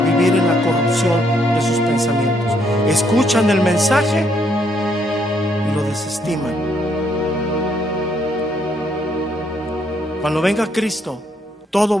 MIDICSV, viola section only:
0, 0, Header, 1, 2, 480
1, 0, Start_track
1, 0, Key_signature, -6, "minor"
1, 0, Tempo, 943396
1, 828, Tempo, 1008403
1, 1308, Tempo, 1102941
1, 1309, Time_signature, 6, 3, 24, 8
1, 1788, Tempo, 1200000
1, 2268, Tempo, 1284797
1, 2748, Tempo, 1202405
1, 3708, Tempo, 1234568
1, 4882, End_track
2, 0, Start_track
2, 0, Title_t, "Viola section"
2, 0, Program_c, 0, 48
2, 0, Note_on_c, 0, 61, 46
2, 0, Note_on_c, 0, 71, 41
2, 100, Note_on_c, 0, 63, 42
2, 103, Note_off_c, 0, 61, 0
2, 337, Note_off_c, 0, 63, 0
2, 340, Note_on_c, 0, 61, 42
2, 560, Note_off_c, 0, 71, 0
2, 582, Note_off_c, 0, 61, 0
2, 587, Note_on_c, 0, 61, 36
2, 588, Note_off_c, 0, 61, 0
2, 588, Note_on_c, 0, 61, 43
2, 831, Note_off_c, 0, 61, 0
2, 832, Note_on_c, 0, 58, 42
2, 1061, Note_off_c, 0, 58, 0
2, 1069, Note_on_c, 0, 56, 44
2, 1311, Note_on_c, 0, 63, 46
2, 2010, Note_off_c, 0, 63, 0
2, 2022, Note_off_c, 0, 56, 0
2, 2027, Note_on_c, 0, 56, 38
2, 2027, Note_on_c, 0, 63, 39
2, 2641, Note_off_c, 0, 56, 0
2, 2641, Note_off_c, 0, 63, 0
2, 2749, Note_on_c, 0, 54, 31
2, 2750, Note_on_c, 0, 63, 33
2, 4459, Note_off_c, 0, 54, 0
2, 4460, Note_off_c, 0, 63, 0
2, 4882, End_track
0, 0, End_of_file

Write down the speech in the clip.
vivir en la corrupción de sus pensamientos. Escuchan el mensaje y lo desestiman. Cuando venga Cristo, todo